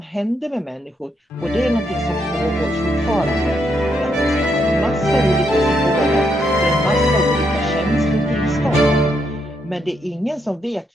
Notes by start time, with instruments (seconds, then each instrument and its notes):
1.30 harp D3 A3 F4
1.37 timpani D3, cello section D3, harp A4, trumpet section D5, flute D5, violin section D5
1.41 double bass section D2, trombone section F3 A3, french horn section D4, violin section D5
1.86 double bass section D2, cello section D3, french horn section F4, violin section F5, flute F5
2.08 french horn section A4, violin section A5, flute A5
2.19 french horn section G4, violin section G5, flute G5
2.31 double bass section D2, cello section D3, viola section A3, french horn section F4, flute F5, violin section F5
2.54 french horn section E4, violin section E5, flute E5
2.58 violin section E5
2.77 double bass section D2, cello section D3
2.99 french horn section D4, violin section D5, flute D5
3.03 harp D3, violin section D5
3.09 harp B3
3.13 harp E4
3.18 cello section D3, timpani D3, trombone section G3, viola section B3, french horn section E4, harp G4, violin section E5, trumpet section E5
3.23 double bass section D2, trombone section B3, flute E5, violin section E5
3.45 french horn section B3, violin section B4, flute B4
3.67 double bass section D2, cello section D3, viola section G3
3.89 french horn section C4, violin section C5, flute C5
4.11 double bass section D2, cello section D3, viola section B3, french horn section D4, violin section D5, flute D5
4.34 french horn section E4, violin section E5, flute E5
4.58 double bass section D2, cello section D3, viola section A3
4.86 harp D3
4.90 harp C4
4.95 harp E4
4.99 timpani D3, cello section D3, viola section G3, harp G4, french horn section G4, flute G5
5.03 double bass section D2, trombone section C3, violin section G5
5.47 double bass section D2, cello section D3, viola section C4, french horn section A4, flute A5, violin section A5
5.94 double bass section D2, cello section D3, viola section B3, french horn section G4, flute G5, violin section G5
6.39 double bass section D2, cello section D3, french horn section C5, flute C6, violin section C6
6.69 harp D3
6.74 harp B3
6.78 harp D4
6.82 timpani D3, harp G4, french horn section B4, trumpet section D5, flute B5
6.86 double bass section D2, cello section D3, trombone section G3 B3, violin section B5
7.32 double bass section D2, cello section D3, french horn section G4, flute G5, violin section G5
7.56 french horn section F4, violin section F5, flute F5
7.61 harp D3
7.66 harp A3, french horn section E4, violin section E5, flute E5
7.70 harp D4
7.74 cello section D3, french horn section D4, harp F4
7.79 double bass section D2, trombone section F3 A3, viola section A3, flute D5, violin section D5
7.87 timpani D3
7.95 timpani D3
8.11 timpani D3
8.19 timpani D3
8.26 double bass section D2, cello section D3, timpani D3, viola section D4
8.34 timpani D3
8.42 timpani D3
8.50 timpani D3, viola section E4
8.56 timpani D3
8.65 timpani D3
8.70 double bass section D2, cello section D2, harp D3 A3 D4 F4, timpani D3, trombone section F3 A3, french horn section D4, viola section F4, flute D5, violin section D5, trumpet section D5
8.75 viola section A4, harp D5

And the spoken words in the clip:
händer med människor, och det är någonting som pågår fortfarande, det är att man ska ha en massa olika symboler för en massa olika känslotillstånd. Men det är ingen som vet